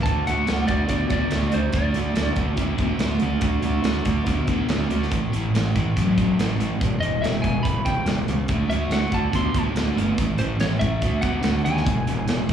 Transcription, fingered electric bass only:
0, 0, Header, 1, 2, 480
1, 0, Start_track
1, 0, Tempo, 421941
1, 61, Time_signature, 4, 2, 24, 8
1, 14247, End_track
2, 0, Start_track
2, 0, Title_t, "Fingered electric bass"
2, 0, Program_c, 0, 33
2, 61, Note_on_c, 0, 38, 85
2, 235, Note_off_c, 0, 38, 0
2, 320, Note_on_c, 0, 38, 81
2, 487, Note_off_c, 0, 38, 0
2, 565, Note_on_c, 0, 38, 76
2, 731, Note_off_c, 0, 38, 0
2, 775, Note_on_c, 0, 38, 74
2, 951, Note_off_c, 0, 38, 0
2, 1011, Note_on_c, 0, 38, 81
2, 1189, Note_off_c, 0, 38, 0
2, 1255, Note_on_c, 0, 38, 78
2, 1432, Note_off_c, 0, 38, 0
2, 1499, Note_on_c, 0, 38, 85
2, 1675, Note_off_c, 0, 38, 0
2, 1756, Note_on_c, 0, 38, 79
2, 1926, Note_off_c, 0, 38, 0
2, 1967, Note_on_c, 0, 38, 82
2, 2147, Note_off_c, 0, 38, 0
2, 2231, Note_on_c, 0, 38, 81
2, 2402, Note_off_c, 0, 38, 0
2, 2455, Note_on_c, 0, 38, 80
2, 2632, Note_off_c, 0, 38, 0
2, 2689, Note_on_c, 0, 38, 82
2, 2868, Note_off_c, 0, 38, 0
2, 2924, Note_on_c, 0, 38, 86
2, 3105, Note_off_c, 0, 38, 0
2, 3170, Note_on_c, 0, 38, 80
2, 3349, Note_off_c, 0, 38, 0
2, 3408, Note_on_c, 0, 38, 85
2, 3587, Note_off_c, 0, 38, 0
2, 3664, Note_on_c, 0, 38, 83
2, 3838, Note_off_c, 0, 38, 0
2, 3889, Note_on_c, 0, 38, 88
2, 4068, Note_off_c, 0, 38, 0
2, 4136, Note_on_c, 0, 38, 87
2, 4312, Note_off_c, 0, 38, 0
2, 4373, Note_on_c, 0, 38, 82
2, 4551, Note_off_c, 0, 38, 0
2, 4614, Note_on_c, 0, 38, 80
2, 4791, Note_off_c, 0, 38, 0
2, 4856, Note_on_c, 0, 38, 86
2, 5033, Note_off_c, 0, 38, 0
2, 5096, Note_on_c, 0, 38, 78
2, 5272, Note_off_c, 0, 38, 0
2, 5330, Note_on_c, 0, 38, 82
2, 5509, Note_off_c, 0, 38, 0
2, 5569, Note_on_c, 0, 38, 83
2, 5748, Note_off_c, 0, 38, 0
2, 5826, Note_on_c, 0, 33, 87
2, 5999, Note_off_c, 0, 33, 0
2, 6067, Note_on_c, 0, 33, 83
2, 6239, Note_off_c, 0, 33, 0
2, 6309, Note_on_c, 0, 33, 77
2, 6480, Note_off_c, 0, 33, 0
2, 6549, Note_on_c, 0, 33, 76
2, 6721, Note_off_c, 0, 33, 0
2, 6789, Note_on_c, 0, 33, 89
2, 6961, Note_off_c, 0, 33, 0
2, 7025, Note_on_c, 0, 33, 83
2, 7198, Note_off_c, 0, 33, 0
2, 7253, Note_on_c, 0, 33, 77
2, 7430, Note_off_c, 0, 33, 0
2, 7489, Note_on_c, 0, 33, 77
2, 7667, Note_off_c, 0, 33, 0
2, 7749, Note_on_c, 0, 28, 84
2, 7921, Note_off_c, 0, 28, 0
2, 7962, Note_on_c, 0, 28, 80
2, 8143, Note_off_c, 0, 28, 0
2, 8208, Note_on_c, 0, 28, 80
2, 8387, Note_off_c, 0, 28, 0
2, 8459, Note_on_c, 0, 28, 81
2, 8634, Note_off_c, 0, 28, 0
2, 8704, Note_on_c, 0, 28, 82
2, 8877, Note_off_c, 0, 28, 0
2, 8939, Note_on_c, 0, 28, 79
2, 9114, Note_off_c, 0, 28, 0
2, 9168, Note_on_c, 0, 28, 84
2, 9347, Note_off_c, 0, 28, 0
2, 9419, Note_on_c, 0, 37, 78
2, 9593, Note_off_c, 0, 37, 0
2, 9657, Note_on_c, 0, 38, 89
2, 9832, Note_off_c, 0, 38, 0
2, 9879, Note_on_c, 0, 38, 86
2, 10061, Note_off_c, 0, 38, 0
2, 10128, Note_on_c, 0, 38, 83
2, 10306, Note_off_c, 0, 38, 0
2, 10380, Note_on_c, 0, 38, 77
2, 10554, Note_off_c, 0, 38, 0
2, 10621, Note_on_c, 0, 38, 86
2, 10795, Note_off_c, 0, 38, 0
2, 10857, Note_on_c, 0, 38, 82
2, 11032, Note_off_c, 0, 38, 0
2, 11089, Note_on_c, 0, 38, 89
2, 11267, Note_off_c, 0, 38, 0
2, 11336, Note_on_c, 0, 31, 82
2, 11511, Note_off_c, 0, 31, 0
2, 11575, Note_on_c, 0, 33, 85
2, 11750, Note_off_c, 0, 33, 0
2, 11818, Note_on_c, 0, 33, 83
2, 11992, Note_off_c, 0, 33, 0
2, 12070, Note_on_c, 0, 33, 81
2, 12239, Note_off_c, 0, 33, 0
2, 12297, Note_on_c, 0, 33, 78
2, 12471, Note_off_c, 0, 33, 0
2, 12537, Note_on_c, 0, 38, 87
2, 12711, Note_off_c, 0, 38, 0
2, 12771, Note_on_c, 0, 38, 81
2, 12947, Note_off_c, 0, 38, 0
2, 13016, Note_on_c, 0, 38, 84
2, 13190, Note_off_c, 0, 38, 0
2, 13269, Note_on_c, 0, 39, 78
2, 13438, Note_off_c, 0, 39, 0
2, 13497, Note_on_c, 0, 28, 84
2, 13670, Note_off_c, 0, 28, 0
2, 13740, Note_on_c, 0, 28, 78
2, 13913, Note_off_c, 0, 28, 0
2, 13980, Note_on_c, 0, 28, 78
2, 14152, Note_off_c, 0, 28, 0
2, 14204, Note_on_c, 0, 28, 75
2, 14247, Note_off_c, 0, 28, 0
2, 14247, End_track
0, 0, End_of_file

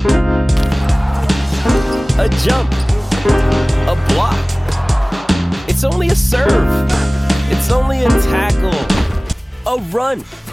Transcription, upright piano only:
0, 0, Header, 1, 2, 480
1, 0, Start_track
1, 0, Key_signature, -4, "minor"
1, 0, Tempo, 800000
1, 59, Time_signature, 4, 2, 24, 8
1, 5596, End_track
2, 0, Start_track
2, 0, Title_t, "Upright piano"
2, 0, Program_c, 0, 0
2, 0, Control_c, 0, 64, 127
2, 29, Note_on_c, 0, 56, 72
2, 49, Note_on_c, 0, 60, 70
2, 67, Control_c, 0, 64, 0
2, 67, Note_on_c, 0, 63, 67
2, 85, Note_on_c, 0, 65, 84
2, 165, Control_c, 0, 64, 127
2, 961, Note_off_c, 0, 56, 0
2, 971, Note_off_c, 0, 60, 0
2, 980, Note_off_c, 0, 63, 0
2, 989, Note_off_c, 0, 65, 0
2, 991, Note_on_c, 0, 58, 71
2, 1010, Note_on_c, 0, 60, 68
2, 1026, Note_on_c, 0, 63, 68
2, 1027, Control_c, 0, 64, 0
2, 1047, Note_on_c, 0, 67, 78
2, 1139, Control_c, 0, 64, 127
2, 1922, Note_off_c, 0, 58, 0
2, 1932, Note_off_c, 0, 60, 0
2, 1940, Note_off_c, 0, 63, 0
2, 1950, Note_off_c, 0, 67, 0
2, 1950, Note_on_c, 0, 56, 79
2, 1969, Note_on_c, 0, 60, 74
2, 1987, Control_c, 0, 64, 0
2, 1987, Note_on_c, 0, 63, 77
2, 2003, Note_on_c, 0, 67, 93
2, 2091, Control_c, 0, 64, 127
2, 3842, Note_off_c, 0, 56, 0
2, 3851, Note_off_c, 0, 60, 0
2, 3860, Note_off_c, 0, 63, 0
2, 3868, Note_off_c, 0, 67, 0
2, 3873, Note_on_c, 0, 56, 72
2, 3890, Note_on_c, 0, 60, 64
2, 3907, Control_c, 0, 64, 0
2, 3908, Note_on_c, 0, 63, 66
2, 3925, Note_on_c, 0, 65, 84
2, 4008, Control_c, 0, 64, 127
2, 4803, Note_off_c, 0, 56, 0
2, 4812, Note_off_c, 0, 60, 0
2, 4821, Note_off_c, 0, 63, 0
2, 4829, Note_off_c, 0, 65, 0
2, 4832, Note_on_c, 0, 58, 76
2, 4852, Note_on_c, 0, 60, 67
2, 4866, Control_c, 0, 64, 0
2, 4869, Note_on_c, 0, 63, 63
2, 4889, Note_on_c, 0, 67, 80
2, 4984, Control_c, 0, 64, 127
2, 5596, Note_off_c, 0, 58, 0
2, 5596, Note_off_c, 0, 60, 0
2, 5596, Note_off_c, 0, 63, 0
2, 5596, Note_off_c, 0, 67, 0
2, 5596, End_track
0, 0, End_of_file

